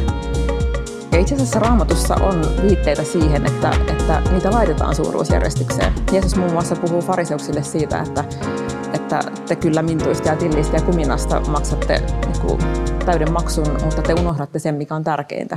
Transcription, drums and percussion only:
0.08 kick loud
0.08 low conga medium
0.08 shaker medium
0.22 shaker medium
0.33 open hi-hat soft
0.33 high conga medium
0.33 shaker medium
0.49 cross-stick loud
0.49 shaker soft
0.60 kick loud
0.60 shaker medium
0.74 cross-stick medium
0.74 high conga medium
0.74 shaker soft
0.87 open hi-hat medium
0.87 shaker medium
1.01 shaker medium
1.12 kick loud
1.12 shaker medium
1.27 high conga medium
1.27 shaker medium
1.39 mid tom medium
1.39 open hi-hat medium
1.39 shaker medium
1.53 cross-stick loud
1.53 mid tom medium
1.53 high conga medium
1.53 shaker medium
1.65 kick loud
1.65 clap loud
1.65 high conga medium
1.65 low conga medium
1.65 shaker medium
1.79 high conga medium
1.79 shaker soft
1.91 cross-stick loud
1.91 open hi-hat medium
1.91 shaker loud
2.05 cross-stick medium
2.05 high conga medium
2.05 shaker medium
2.17 kick loud
2.17 low conga medium
2.17 shaker medium
2.31 shaker medium
2.42 open hi-hat medium
2.42 high conga medium
2.42 shaker medium
2.57 shaker soft
2.69 kick loud
2.69 shaker medium
2.83 high conga medium
2.83 shaker soft
2.95 open hi-hat medium
2.95 shaker medium
3.10 shaker medium
3.21 kick loud
3.21 shaker medium
3.35 high conga medium
3.35 shaker medium
3.47 cross-stick loud
3.47 mid tom medium
3.47 open hi-hat medium
3.47 shaker medium
3.62 mid tom medium
3.62 high conga medium
3.62 shaker medium
3.73 kick medium
3.73 clap loud
3.73 high conga medium
3.73 low conga medium
3.73 shaker medium
3.88 cross-stick loud
3.88 high conga medium
3.88 shaker medium
3.99 open hi-hat medium
3.99 shaker loud
4.14 high conga medium
4.14 shaker medium
4.25 kick loud
4.25 low conga medium
4.25 shaker medium
4.40 shaker medium
4.51 open hi-hat soft
4.51 high conga medium
4.51 shaker medium
4.66 cross-stick medium
4.66 shaker soft
4.78 kick loud
4.78 shaker medium
4.92 cross-stick medium
4.92 high conga medium
4.92 shaker soft
5.04 open hi-hat medium
5.04 shaker medium
5.18 shaker medium
5.30 kick loud
5.30 shaker medium
5.44 high conga medium
5.44 shaker medium
5.56 mid tom medium
5.56 open hi-hat medium
5.56 shaker medium
5.70 cross-stick loud
5.70 mid tom medium
5.70 high conga medium
5.70 shaker medium
5.82 kick medium
5.82 clap loud
5.82 high conga medium
5.82 low conga medium
5.82 shaker medium
5.96 high conga medium
5.96 shaker medium
6.08 cross-stick loud
6.08 open hi-hat medium
6.08 shaker loud
6.22 cross-stick medium
6.22 high conga medium
6.22 shaker medium
6.34 low conga medium
6.34 shaker medium
6.49 shaker medium
6.60 high conga medium
6.60 shaker medium
6.75 shaker soft
6.86 shaker medium
7.01 shaker soft
7.13 shaker medium
7.27 shaker soft
7.39 shaker medium
7.53 high conga medium
7.53 shaker soft
7.65 shaker medium
7.79 high conga medium
7.79 shaker medium
7.91 high conga medium
7.91 low conga medium
7.91 shaker medium
8.05 high conga medium
8.05 shaker soft
8.16 low conga medium
8.16 shaker medium
8.31 high conga medium
8.31 shaker medium
8.43 low conga medium
8.43 shaker medium
8.57 shaker medium
8.68 high conga medium
8.68 shaker medium
8.83 shaker soft
8.95 shaker medium
9.09 shaker soft
9.21 shaker medium
9.36 shaker soft
9.47 shaker medium
9.61 high conga medium
9.61 shaker soft
9.73 shaker medium
9.88 high conga medium
9.88 shaker medium
9.99 high conga medium
9.99 low conga medium
9.99 shaker medium
10.14 high conga medium
10.14 shaker soft
10.25 low conga medium
10.25 shaker loud
10.40 high conga medium
10.40 shaker medium
10.51 low conga medium
10.51 shaker medium
10.66 shaker medium
10.77 high conga medium
10.77 shaker medium
10.92 shaker soft
11.04 shaker medium
11.18 shaker soft
11.30 shaker medium
11.44 shaker medium
11.56 shaker medium
11.70 high conga medium
11.70 shaker medium
11.82 cross-stick medium
11.82 shaker medium
11.96 high conga medium
11.96 shaker medium
12.08 high conga medium
12.08 low conga medium
12.08 shaker medium
12.23 cross-stick medium
12.23 high conga medium
12.23 shaker soft
12.34 low conga medium
12.34 shaker loud
12.48 high conga medium
12.48 shaker medium
12.60 low conga medium
12.60 shaker medium
12.75 shaker medium
12.86 high conga medium
12.86 shaker medium
13.01 cross-stick medium
13.01 shaker soft
13.12 shaker medium
13.27 cross-stick medium
13.27 shaker soft
13.39 shaker medium
13.53 shaker medium
13.65 shaker medium
13.79 high conga medium
13.79 shaker medium
13.91 shaker medium
14.05 cross-stick loud
14.05 high conga medium
14.05 shaker medium
14.17 kick loud
14.17 snare medium

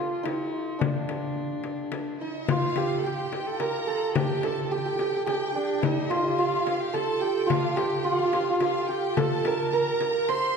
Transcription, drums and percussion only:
0.26 frame drum medium
0.81 frame drum medium
1.09 frame drum medium
1.64 frame drum medium
1.92 frame drum medium
2.48 frame drum medium
2.76 frame drum medium
3.33 frame drum medium
3.60 frame drum medium
4.15 frame drum medium
4.43 frame drum medium
4.99 frame drum medium
5.27 frame drum medium
5.83 frame drum medium
6.11 frame drum medium
6.67 frame drum medium
6.94 frame drum medium
7.50 frame drum medium
7.77 frame drum medium
8.33 frame drum medium
8.60 frame drum medium
9.17 frame drum medium
9.45 frame drum medium
10.01 frame drum medium
10.29 frame drum medium

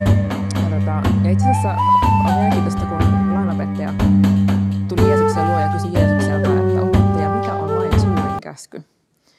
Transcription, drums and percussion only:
0.06 riq medium
0.06 darbuka dum loud
0.06 frame drum medium
0.30 riq medium
0.30 darbuka tek medium
0.30 frame drum medium
0.55 riq soft
0.55 darbuka tek medium
0.55 frame drum medium
0.80 riq soft
0.92 darbuka ka soft
1.04 riq medium
1.04 darbuka dum medium
1.04 frame drum medium
1.53 riq soft
1.53 darbuka ka soft
1.78 riq soft
1.90 riq soft
1.90 darbuka ka soft
2.02 riq medium
2.02 frame drum medium
2.02 darbuka dum medium
2.26 riq medium
2.26 darbuka tek medium
2.40 riq soft
2.50 riq soft
2.50 darbuka tek medium
2.50 frame drum medium
2.77 riq soft
2.88 darbuka ka soft
3.00 riq medium
3.00 darbuka dum loud
3.00 frame drum medium
3.50 riq soft
3.50 darbuka ka soft
3.75 riq soft
3.87 riq soft
3.87 darbuka ka soft
3.99 riq medium
3.99 frame drum medium
3.99 darbuka dum medium
4.24 riq medium
4.24 darbuka tek medium
4.24 frame drum medium
4.36 riq soft
4.36 darbuka ka soft
4.48 riq medium
4.48 darbuka tek medium
4.48 frame drum medium
4.72 riq soft
4.97 riq medium
4.97 darbuka dum loud
4.97 frame drum medium
5.46 riq soft
5.46 darbuka ka soft
5.71 riq soft
5.83 riq soft
5.83 darbuka ka soft
5.95 riq medium
5.95 darbuka dum medium
5.95 frame drum medium
6.19 riq soft
6.19 darbuka tek medium
6.19 frame drum medium
6.32 riq soft
6.44 riq soft
6.44 darbuka tek medium
6.44 frame drum medium
6.69 riq soft
6.69 darbuka ka soft
6.81 darbuka ka soft
6.93 riq medium
6.93 darbuka dum medium
6.93 frame drum medium
7.43 riq soft
7.68 riq soft
7.80 riq soft
7.80 darbuka ka soft
7.91 riq medium
7.91 darbuka dum medium
7.91 frame drum medium
8.17 riq soft
8.17 darbuka tek medium
8.17 frame drum medium
8.29 riq soft

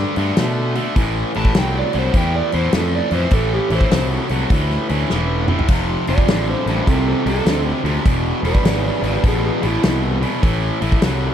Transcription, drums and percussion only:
0.16 open hi-hat medium
0.36 snare loud
0.36 open hi-hat medium
0.75 open hi-hat soft
0.96 kick medium
0.96 open hi-hat medium
1.34 open hi-hat medium
1.45 kick medium
1.55 snare loud
1.55 open hi-hat medium
1.93 open hi-hat medium
2.14 kick loud
2.14 open hi-hat medium
2.52 open hi-hat medium
2.72 snare loud
2.72 open hi-hat medium
3.11 open hi-hat medium
3.31 kick loud
3.31 open hi-hat medium
3.70 open hi-hat medium
3.81 kick medium
3.91 snare loud
3.91 open hi-hat medium
4.29 open hi-hat medium
4.50 kick loud
4.50 open hi-hat medium
4.70 snare soft
4.89 open hi-hat medium
5.10 snare medium
5.48 mid tom medium
5.59 floor tom medium
5.68 kick loud
5.68 open hi-hat medium
5.68 crash medium
6.07 open hi-hat medium
6.18 kick medium
6.28 snare loud
6.28 open hi-hat medium
6.67 open hi-hat soft
6.87 kick loud
6.87 open hi-hat medium
7.26 open hi-hat medium
7.46 snare loud
7.46 open hi-hat medium
7.86 open hi-hat medium
8.06 kick loud
8.06 open hi-hat medium
8.45 open hi-hat medium
8.55 kick medium
8.65 snare loud
8.65 open hi-hat medium
9.04 open hi-hat medium
9.24 kick loud
9.24 open hi-hat medium
9.63 open hi-hat medium
9.83 snare loud
9.83 open hi-hat medium
10.22 open hi-hat medium
10.43 kick loud
10.43 open hi-hat medium
10.82 open hi-hat medium
10.92 kick medium
11.02 snare loud
11.02 open hi-hat medium

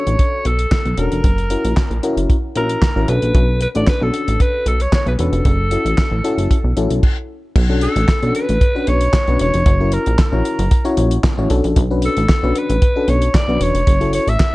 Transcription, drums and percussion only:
0.07 closed hi-hat medium
0.19 kick loud
0.19 closed hi-hat medium
0.45 closed hi-hat medium
0.59 closed hi-hat medium
0.71 kick loud
0.71 snare loud
0.71 clap medium
0.86 closed hi-hat soft
0.98 closed hi-hat medium
1.12 closed hi-hat soft
1.24 kick loud
1.24 closed hi-hat medium
1.38 closed hi-hat soft
1.50 closed hi-hat medium
1.65 closed hi-hat medium
1.77 kick loud
1.77 snare loud
1.77 clap medium
1.91 closed hi-hat soft
2.03 closed hi-hat medium
2.17 closed hi-hat medium
2.30 kick loud
2.30 closed hi-hat medium
2.56 closed hi-hat medium
2.69 closed hi-hat medium
2.82 kick loud
2.82 snare loud
2.82 clap medium
3.08 closed hi-hat medium
3.22 closed hi-hat soft
3.35 kick loud
3.35 closed hi-hat medium
3.61 closed hi-hat medium
3.75 closed hi-hat soft
3.87 kick loud
3.87 snare loud
3.87 clap medium
4.14 closed hi-hat medium
4.28 closed hi-hat medium
4.40 kick loud
4.40 closed hi-hat medium
4.66 closed hi-hat medium
4.80 closed hi-hat medium
4.92 kick loud
4.92 snare loud
4.92 clap medium
5.07 closed hi-hat soft
5.19 closed hi-hat medium
5.33 closed hi-hat medium
5.45 kick loud
5.45 closed hi-hat medium
5.71 closed hi-hat medium
5.86 closed hi-hat soft
5.98 kick loud
5.98 snare loud
5.98 clap medium
6.24 closed hi-hat medium
6.38 closed hi-hat medium
6.51 kick loud
6.51 closed hi-hat medium
6.77 closed hi-hat medium
6.90 closed hi-hat medium
7.03 kick loud
7.03 crash medium
7.56 kick loud
7.56 crash loud
7.81 closed hi-hat medium
7.96 closed hi-hat medium
8.08 kick loud
8.08 snare loud
8.08 clap medium
8.23 closed hi-hat soft
8.35 closed hi-hat medium
8.49 closed hi-hat medium
8.61 kick loud
8.61 closed hi-hat medium
8.87 closed hi-hat medium
9.01 closed hi-hat medium
9.13 kick loud
9.13 snare loud
9.13 clap loud
9.27 closed hi-hat soft
9.39 closed hi-hat medium
9.54 closed hi-hat medium
9.66 kick loud
9.66 closed hi-hat medium
9.92 closed hi-hat medium
10.06 closed hi-hat medium
10.18 kick loud
10.18 snare loud
10.18 clap medium
10.45 closed hi-hat medium
10.59 closed hi-hat medium
10.71 kick loud
10.71 closed hi-hat medium
10.85 closed hi-hat soft
10.97 closed hi-hat medium
11.11 closed hi-hat medium
11.24 kick loud
11.24 snare loud
11.24 clap medium
11.50 closed hi-hat medium
11.64 closed hi-hat soft
11.76 kick loud
11.76 closed hi-hat medium
12.02 closed hi-hat medium
12.17 closed hi-hat medium
12.29 kick loud
12.29 snare loud
12.29 clap medium
12.55 closed hi-hat medium
12.70 closed hi-hat medium
12.82 kick loud
12.82 closed hi-hat medium
13.08 closed hi-hat medium
13.22 closed hi-hat medium
13.34 kick loud
13.34 snare loud
13.34 clap loud
13.61 closed hi-hat medium
13.75 closed hi-hat medium
13.87 kick loud
13.87 closed hi-hat medium
14.01 closed hi-hat soft
14.13 closed hi-hat medium
14.28 closed hi-hat medium
14.40 kick loud
14.40 snare loud
14.40 clap medium

